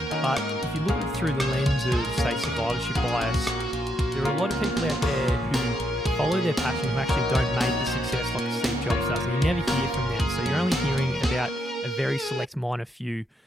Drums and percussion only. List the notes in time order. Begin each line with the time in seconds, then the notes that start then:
0.11 closed hi-hat
0.24 closed hi-hat
0.37 cross-stick, closed hi-hat
0.49 closed hi-hat
0.63 closed hi-hat
0.76 closed hi-hat
0.88 kick, closed hi-hat
1.01 closed hi-hat
1.15 closed hi-hat
1.27 closed hi-hat
1.40 cross-stick, closed hi-hat
1.53 closed hi-hat
1.66 kick, closed hi-hat
1.79 closed hi-hat
1.92 kick, closed hi-hat
2.05 closed hi-hat
2.18 kick, closed hi-hat
2.31 closed hi-hat
2.44 cross-stick, closed hi-hat
2.57 closed hi-hat
2.70 closed hi-hat
2.83 closed hi-hat
2.95 kick, closed hi-hat
3.08 closed hi-hat
3.21 closed hi-hat
3.34 kick, closed hi-hat
3.47 cross-stick, closed hi-hat
3.60 closed hi-hat
3.73 closed hi-hat
3.87 closed hi-hat
3.99 kick, closed hi-hat
4.12 closed hi-hat
4.25 closed hi-hat
4.38 closed hi-hat
4.51 snare, closed hi-hat
4.64 snare, closed hi-hat
4.77 snare, closed hi-hat
4.90 snare, closed hi-hat
5.02 kick, closed hi-hat, crash
5.28 kick, closed hi-hat
5.54 snare, closed hi-hat, tambourine
5.80 closed hi-hat
6.06 kick, closed hi-hat
6.32 closed hi-hat
6.57 snare, closed hi-hat, tambourine
6.84 closed hi-hat
7.09 kick, closed hi-hat
7.35 kick, closed hi-hat
7.61 snare, closed hi-hat, tambourine
7.87 closed hi-hat
8.12 closed hi-hat
8.39 closed hi-hat
8.64 snare, closed hi-hat, tambourine
8.90 kick, closed hi-hat
9.16 closed hi-hat
9.42 kick, closed hi-hat
9.68 snare, closed hi-hat, tambourine
9.94 closed hi-hat
10.20 kick, closed hi-hat
10.46 closed hi-hat
10.71 snare, closed hi-hat, tambourine
10.98 closed hi-hat
11.23 kick, snare